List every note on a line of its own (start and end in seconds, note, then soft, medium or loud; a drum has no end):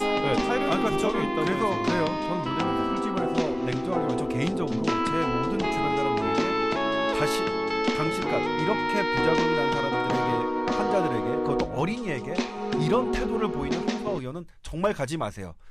0.00 0.14 G#3 medium
0.00 0.14 C4 medium
0.00 0.15 D#4 medium
0.00 0.39 G#4 loud
0.00 0.15 G5 medium
0.17 0.63 G#1 medium
0.17 0.69 G#3 medium
0.17 0.70 C4 medium
0.17 0.70 D#4 medium
0.17 0.71 A#4 medium
0.17 kick medium
0.17 closed hi-hat soft
0.34 1.15 G4 medium
0.34 finger snap medium
0.34 snare loud
0.34 closed hi-hat medium
0.71 1.04 G#1 medium
0.71 2.14 G#3 medium
0.71 2.14 C4 medium
0.71 2.15 D#4 medium
0.71 kick medium
0.71 closed hi-hat medium
0.75 0.81 F4 medium
0.82 2.19 G4 medium
0.92 closed hi-hat soft
1.09 closed hi-hat medium
1.13 1.90 F4 medium
1.46 1.78 G1 medium
1.46 kick medium
1.46 closed hi-hat medium
1.67 snare soft
1.67 closed hi-hat soft
1.84 finger snap medium
1.84 muted fingered electric bass stroke soft
1.84 snare loud
1.84 closed hi-hat medium
1.89 2.45 D#4 medium
2.07 2.20 G1 medium
2.07 kick medium
2.22 closed hi-hat medium
2.43 2.58 G#1 medium
2.43 3.15 E4 medium
2.43 closed hi-hat soft
2.59 2.91 A1 loud
2.59 3.14 B3 medium
2.59 3.15 C4 medium
2.59 3.15 E4 medium
2.59 kick loud
2.59 closed hi-hat medium
2.63 3.16 G4 medium
2.96 closed hi-hat medium
3.17 3.32 B1 medium
3.17 3.88 B3 medium
3.17 3.88 C4 medium
3.17 3.89 E4 medium
3.17 3.89 F#4 medium
3.17 kick medium
3.17 closed hi-hat soft
3.35 finger snap medium
3.35 snare loud
3.35 closed hi-hat medium
3.58 muted fingered electric bass stroke soft
3.72 4.21 B1 medium
3.72 kick medium
3.72 snare soft
3.72 closed hi-hat medium
3.92 5.15 B3 medium
3.92 5.16 C4 medium
3.92 5.17 E4 medium
3.92 closed hi-hat soft
3.97 5.17 A4 medium
4.09 closed hi-hat medium
4.30 closed hi-hat soft
4.47 4.64 A1 medium
4.47 kick medium
4.47 closed hi-hat medium
4.67 4.83 A2 medium
4.67 snare soft
4.67 closed hi-hat soft
4.84 5.57 E4 medium
4.84 finger snap medium
4.84 muted fingered electric bass stroke soft
4.84 snare loud
4.84 closed hi-hat medium
5.05 5.20 A1 medium
5.05 kick medium
5.05 closed hi-hat soft
5.22 5.58 B3 medium
5.22 5.58 C4 medium
5.22 5.59 E4 medium
5.22 5.59 A4 medium
5.22 closed hi-hat medium
5.43 5.59 F1 medium
5.43 closed hi-hat soft
5.59 5.91 F#1 loud
5.59 6.14 A3 medium
5.59 6.15 C#4 medium
5.59 6.16 E4 medium
5.59 6.22 G#4 medium
5.59 kick loud
5.59 closed hi-hat medium
5.64 5.69 F#4 medium
5.71 6.19 G#4 loud
5.97 closed hi-hat medium
6.17 6.63 G#1 medium
6.17 6.69 A3 medium
6.17 6.70 C#4 medium
6.17 6.70 E4 medium
6.17 6.25 F#4 medium
6.17 6.77 A4 loud
6.17 kick medium
6.17 closed hi-hat soft
6.27 6.74 G#5 medium
6.35 finger snap medium
6.35 snare loud
6.35 closed hi-hat medium
6.71 7.04 G#1 medium
6.71 8.14 A3 medium
6.71 8.14 C#4 medium
6.71 8.15 E4 medium
6.71 kick medium
6.71 snare soft
6.71 closed hi-hat medium
6.75 7.15 C#5 loud
6.75 8.16 G#5 medium
6.92 closed hi-hat soft
7.09 closed hi-hat medium
7.13 7.69 A4 medium
7.30 closed hi-hat soft
7.47 7.79 F#1 medium
7.47 kick medium
7.47 closed hi-hat medium
7.67 8.27 A4 medium
7.67 closed hi-hat soft
7.84 finger snap medium
7.84 muted fingered electric bass stroke soft
7.84 snare loud
7.84 closed hi-hat medium
8.05 8.20 F#1 loud
8.05 closed hi-hat soft
8.21 8.85 G#1 loud
8.21 8.29 A#3 medium
8.21 9.12 D#4 medium
8.21 9.13 F#4 medium
8.21 kick loud
8.21 closed hi-hat soft
8.26 9.15 B3 medium
8.26 8.48 G#4 medium
8.26 9.13 A#4 medium
8.43 11.24 A#4 loud
8.43 closed hi-hat medium
8.59 closed hi-hat medium
8.79 closed hi-hat soft
8.96 closed hi-hat medium
9.17 9.32 A#1 medium
9.17 9.88 B3 medium
9.17 9.88 D#4 medium
9.17 9.89 F#4 medium
9.17 kick medium
9.17 closed hi-hat soft
9.22 9.26 A#4 medium
9.28 9.93 A#4 medium
9.35 finger snap medium
9.35 snare loud
9.35 closed hi-hat medium
9.54 muted fingered electric bass stroke soft
9.54 closed hi-hat soft
9.72 10.04 A#1 medium
9.72 kick medium
9.72 snare soft
9.72 closed hi-hat medium
9.92 10.08 B3 medium
9.92 10.10 D#4 medium
9.92 10.10 F#4 medium
9.92 10.11 A#4 medium
9.92 closed hi-hat soft
10.10 10.36 G#1 loud
10.10 10.36 B3 medium
10.10 10.36 D#4 medium
10.10 10.37 F#4 medium
10.10 kick loud
10.10 snare medium
10.10 crash medium
10.14 10.38 A#4 loud
10.67 10.93 G#1 loud
10.67 10.92 B3 loud
10.67 10.93 D#4 medium
10.67 10.94 F#4 medium
10.67 10.95 A#4 medium
10.67 kick medium
10.67 snare medium
10.67 crash medium
11.59 11.91 G#1 loud
11.59 14.19 G#3 medium
11.59 14.19 F#4 medium
11.59 14.19 G#4 medium
11.59 14.19 A#4 medium
11.59 kick loud
11.59 closed hi-hat medium
11.80 closed hi-hat soft
11.97 closed hi-hat medium
12.18 closed hi-hat soft
12.35 finger snap medium
12.35 snare loud
12.35 closed hi-hat medium
12.57 muted fingered electric bass stroke soft
12.72 13.04 A#1 medium
12.72 13.81 A#3 medium
12.72 13.82 B3 soft
12.72 13.82 F#4 medium
12.72 kick medium
12.72 closed hi-hat medium
12.93 closed hi-hat soft
13.13 snare medium
13.71 snare medium
13.88 snare medium
14.06 14.19 G#1 medium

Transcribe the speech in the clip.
네, 타이레놀 그러니까 부작용이 저는 있다고 그래서 해서 그래요. 저는 뭐냐면 네. 솔직히 말해서 냉정하게 말해 저 개인적으로 제 모든 주변 사람들에게 다시 당신 그러니까 이렇게 부작용이 난 사람들에게 환자들에게 그것도 어린이에게 이런 태도를 보이는 함서아 의원은 정말 가지 마세요.